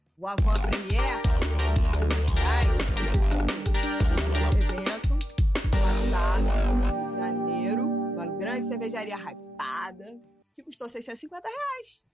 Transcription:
0.38 wobble bass G1, kick, closed hi-hat
0.55 cross-stick, closed hi-hat, shaker
0.64 cross-stick
0.73 snare, closed hi-hat
0.81 shaker
0.90 kick, cross-stick, closed hi-hat, shaker
0.99 synth stab D4 G4 A#4
1.07 closed hi-hat
1.16 shaker
1.24 wobble bass D2, kick, closed hi-hat, shaker
1.42 wobble bass D2, snare, closed hi-hat
1.50 shaker
1.59 synth stab D4 G4 A#4, closed hi-hat, shaker
1.76 kick, closed hi-hat
1.85 shaker
1.93 cross-stick, closed hi-hat, shaker
2.02 cross-stick
2.11 snare, closed hi-hat
2.19 shaker
2.28 kick, closed hi-hat, shaker
2.36 synth stab D4 G4 A#4
2.45 closed hi-hat
2.54 shaker
2.62 kick, closed hi-hat, shaker
2.80 wobble bass G1, snare, closed hi-hat
2.88 kick, shaker
2.97 synth stab D4 G4 A#4, closed hi-hat, shaker
3.14 wobble bass G1, synth pluck G4, ambient pad A#4 D5 G5 D6, kick, closed hi-hat
3.31 synth pluck D4, cross-stick, closed hi-hat, shaker
3.40 cross-stick
3.49 synth pluck G3, snare, closed hi-hat
3.57 shaker
3.66 synth pluck G4, kick, cross-stick, closed hi-hat, shaker
3.74 synth stab D4 G4 A#4
3.83 synth pluck D4, closed hi-hat
3.92 shaker
4.00 wobble bass D2, synth pluck G3, kick, closed hi-hat, shaker
4.17 wobble bass D2, synth pluck G4, snare, closed hi-hat
4.26 shaker
4.35 synth pluck D4, synth stab D4 G4 A#4, closed hi-hat, shaker
4.52 kick, closed hi-hat
4.61 shaker
4.69 cross-stick, closed hi-hat, shaker
4.78 cross-stick
4.86 snare, closed hi-hat
4.95 shaker
5.04 kick, closed hi-hat, shaker
5.21 closed hi-hat
5.30 shaker
5.38 kick, closed hi-hat, shaker
5.55 snare, closed hi-hat
5.64 kick, shaker
5.73 wobble bass G1, synth pluck G3, ambient pad A#3 G4 D5 G5, synth stab D4 G4 A#4, kick, crash

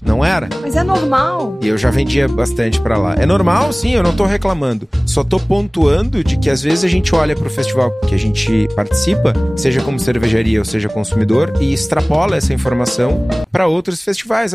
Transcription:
0.06 upright bass C2, tine electric piano D#3 A#3 D4, kick, closed hi-hat
0.29 closed hi-hat
0.51 tine electric piano A#4, snare, closed hi-hat
0.73 upright bass A#1, tine electric piano D#3 A#3 D4, kick, closed hi-hat
0.94 tine electric piano C5, snare, closed hi-hat
1.17 upright bass C3, closed hi-hat
1.39 tine electric piano G4, closed hi-hat
1.62 snare, closed hi-hat
1.84 upright bass C2, tine electric piano D#4, kick, closed hi-hat
2.06 snare, closed hi-hat
2.28 tine electric piano F4, closed hi-hat
2.50 closed hi-hat
2.72 upright bass D#2, tine electric piano G4, kick, snare, closed hi-hat
2.95 upright bass G#1, tine electric piano D#4, closed hi-hat
3.16 upright bass G1, tine electric piano D4, kick, closed hi-hat
3.39 tine electric piano F3 A#3 D4, closed hi-hat
3.61 tine electric piano A#4, snare, closed hi-hat
3.83 upright bass F1, kick, closed hi-hat
4.05 tine electric piano F3 A#3 D4, snare, closed hi-hat
4.27 closed hi-hat
4.48 closed hi-hat
4.71 closed hi-hat
4.93 upright bass A#1, kick, snare, closed hi-hat
5.16 closed hi-hat
5.37 snare, closed hi-hat
5.59 closed hi-hat
5.81 upright bass G1, kick, closed hi-hat
6.03 closed hi-hat
6.24 upright bass G#1, tine electric piano D#3 G#3 C4, kick, closed hi-hat
6.48 closed hi-hat
6.69 tine electric piano G#4, snare, closed hi-hat
6.92 upright bass F1, kick, closed hi-hat
7.13 tine electric piano A#4, snare, closed hi-hat
7.36 upright bass G#2, closed hi-hat
7.58 tine electric piano C5, snare, closed hi-hat
7.80 closed hi-hat
8.02 upright bass G#1, tine electric piano G#4, kick, snare, closed hi-hat
8.25 closed hi-hat
8.47 tine electric piano A#4, closed hi-hat
8.70 closed hi-hat
8.91 upright bass C2, tine electric piano C5, kick, closed hi-hat
9.12 upright bass A#1, tine electric piano D5, closed hi-hat
9.34 upright bass D#2, tine electric piano F3 G3 D4 A#4, kick, closed hi-hat
9.56 closed hi-hat
9.79 tine electric piano G4, snare, closed hi-hat
10.01 upright bass D2, kick, closed hi-hat
10.23 snare, closed hi-hat
10.45 kick, closed hi-hat
10.67 snare, closed hi-hat
10.89 tine electric piano D5, closed hi-hat
11.11 upright bass G2, tine electric piano A#4, closed hi-hat
11.33 tine electric piano C5, closed hi-hat
11.55 tine electric piano A#4, kick, closed hi-hat
11.77 closed hi-hat
11.99 upright bass D#3, kick, snare
12.14 mid tom
12.28 floor tom
12.43 upright bass C2, kick, closed hi-hat
12.65 tine electric piano C5, closed hi-hat
12.87 snare, closed hi-hat
13.01 tine electric piano D5
13.08 upright bass A#1, tine electric piano D#3 A#3 D4, kick, closed hi-hat
13.30 tine electric piano D#5, snare, closed hi-hat

